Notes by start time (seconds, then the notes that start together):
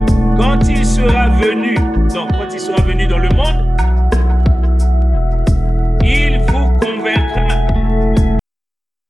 Already playing: A3 E4 B4 D5 F#5 C#6
0.08 E1, kick, shaker
0.42 shaker
0.61 kick
0.75 shaker
1.09 B1, kick, low woodblock, shaker
1.43 cross-stick, shaker
1.76 kick, low woodblock, shaker
1.96 A1
2.10 shaker
2.30 kick
2.34 F#4
2.77 E1 E5, kick, shaker
3.31 kick
3.45 shaker
3.58 A4
3.78 B1, low woodblock, shaker
4.12 B1, cross-stick, shaker
4.46 kick
4.80 shaker
5.13 E1
5.47 E1, kick, shaker
6.00 kick
6.15 shaker
6.48 B1, kick, low woodblock, shaker
6.82 cross-stick, shaker
7.13 G#5, kick, low woodblock
7.35 E1
7.50 shaker
7.69 kick
7.76 A3
8.17 E1, kick, shaker